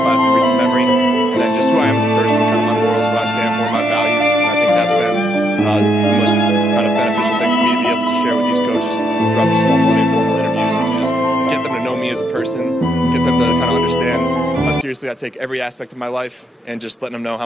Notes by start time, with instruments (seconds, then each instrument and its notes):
Already playing: grand piano A2 E3 C4 E4 A4 C5 E5 A5, cello C4, violin C5 C6
0.18 grand piano A5
0.42 cello B3, grand piano E5, violin B5
0.65 grand piano A5
0.87 grand piano C5, violin E5
1.12 grand piano A4
1.33 cello A3, grand piano E4, violin C5 A5
1.59 grand piano C4
1.81 grand piano A2, violin D5
2.07 grand piano A3
2.27 grand piano D4, violin E5
2.52 grand piano F4
2.74 grand piano A4, violin F5
2.99 grand piano D5
3.23 cello A3, grand piano F5, violin A5
3.49 grand piano A5
3.73 cello D4, violin E5 D6, grand piano F5
3.97 grand piano A5
4.20 violin D5, grand piano F5
4.44 grand piano A5
4.66 cello F3, grand piano D5, violin F5
4.89 grand piano A4
5.11 cello G3, grand piano F4, violin G5
5.34 grand piano D4
5.57 grand piano G#2, cello G#3, violin E5 G#5
5.80 grand piano G#3
6.03 grand piano D4, violin F5
6.26 grand piano E4
6.49 grand piano B4, violin E5
6.72 grand piano D5
6.95 cello A3, grand piano E5, violin A5
7.17 grand piano B5
7.39 cello B3, grand piano E5, violin B5
7.62 grand piano B5
7.84 cello B3, grand piano E5, violin B5
8.07 grand piano B5
8.29 grand piano D5, violin D5
8.52 grand piano B4
8.75 cello A3, grand piano E4, violin A5
8.98 grand piano D4
9.19 grand piano A2, violin C5
9.42 grand piano E3
9.65 grand piano C4, violin E5
9.88 grand piano E4
10.11 grand piano A4, violin D5
10.34 grand piano C5
10.56 cello A3, grand piano E5, violin A5
10.79 cello B3, grand piano A5, violin B5
11.02 cello C4, violin C5 C6, grand piano E5
11.24 grand piano A5
11.47 grand piano E5, violin E5
11.70 grand piano A5
11.92 grand piano C5, violin D5
12.14 grand piano A4
12.37 grand piano E4, violin C5
12.60 grand piano C4
12.80 grand piano E2, cello B3, violin B4 B5
13.04 grand piano B2
13.24 grand piano B3, violin D5
13.47 grand piano E4
13.67 grand piano G#4, violin E5
13.92 grand piano B4
14.11 cello C4, violin C5 C6, grand piano E5
14.35 grand piano G#5
14.55 grand piano D2, cello D4, violin B4 D6